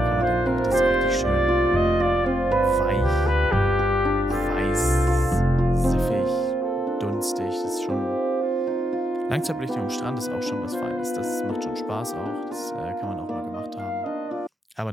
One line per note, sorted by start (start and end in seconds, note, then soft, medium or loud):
0.00 0.71 A#1 medium
0.00 0.70 A3 medium
0.00 0.70 A#3 medium
0.00 2.57 A#3 medium
0.00 0.70 D4 medium
0.00 2.01 D#4 medium
0.00 0.20 F4 medium
0.00 0.71 G4 medium
0.00 0.24 D5 medium
0.21 1.48 F4 medium
0.21 0.49 C5 medium
0.46 2.26 C4 medium
0.46 0.72 A#4 medium
0.71 1.22 F1 medium
0.71 4.26 G3 medium
0.71 2.49 A3 medium
0.71 2.49 F4 medium
0.71 3.27 G4 medium
0.71 1.20 C5 medium
1.22 1.68 C2 medium
1.22 1.77 D5 loud
1.48 2.00 F4 medium
1.73 2.50 F1 medium
1.73 2.03 D#5 medium
2.00 5.07 F4 medium
2.00 2.27 D5 medium
2.26 2.57 C4 medium
2.26 2.76 F4 medium
2.50 3.01 G1 medium
2.50 4.29 D4 medium
2.50 5.25 B4 medium
2.50 4.30 B4 medium
3.01 3.47 D2 medium
3.01 3.28 G4 medium
3.27 3.79 G4 medium
3.27 3.53 B4 loud
3.52 4.30 G1 medium
3.52 4.23 G4 medium
3.79 4.30 G4 medium
4.05 6.87 D4 medium
4.23 4.32 G4 medium
4.30 4.80 F1 loud
4.30 6.08 F3 medium
4.30 6.09 C4 medium
4.30 5.58 F4 medium
4.30 7.44 G4 medium
4.30 6.08 A4 medium
4.80 5.26 C2 medium
5.07 5.58 F4 medium
5.32 6.00 F1 medium
5.58 7.12 F4 medium
5.77 5.86 F4 soft
5.84 7.89 C4 medium
5.84 6.12 D#4 medium
6.10 9.75 A#3 medium
6.10 6.64 F4 medium
6.62 7.15 A4 medium
6.87 7.70 D4 soft
7.13 8.92 F4 soft
7.13 7.39 A#4 soft
7.39 7.91 A4 medium
7.64 8.67 D#4 soft
7.89 9.75 C4 medium
7.89 8.43 G4 medium
8.42 9.44 F4 medium
8.67 9.43 D#4 soft
8.93 10.71 F4 medium
9.43 10.52 D#4 soft
9.43 9.71 F4 soft
9.69 11.55 B3 medium
9.69 10.21 G4 medium
10.21 10.67 B4 medium
10.46 11.29 D4 soft
10.66 10.74 D5 soft
10.72 12.51 F4 soft
10.72 11.00 C5 medium
10.98 11.51 B4 medium
11.23 12.32 D#4 soft
11.49 13.28 A#3 medium
11.49 12.00 A4 medium
12.00 12.53 G4 medium
12.26 13.09 D4 soft
12.51 14.31 F4 medium
12.51 13.02 A#4 medium
13.03 14.12 D#4 soft
13.29 14.47 A#3 medium
13.29 13.41 D5 soft
13.53 13.65 D#5 medium
13.78 14.05 F5 medium
14.04 14.47 D4 soft
14.04 14.31 D#5 medium
14.30 14.47 F4 medium
14.30 14.47 D5 soft